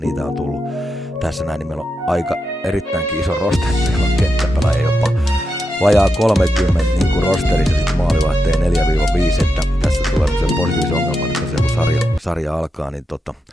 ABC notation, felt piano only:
X:1
M:4/4
L:1/8
Q:1/4=138
K:Bbm
V:1 name="Felt piano"
[D,B,FB]8- | [D,B,FB]8 | [D,F,B,FB]8- | [D,F,B,FB]8 |
[D,G,B,GB]8- | [D,G,B,GB]8 | [D,F,B,FB]8 |]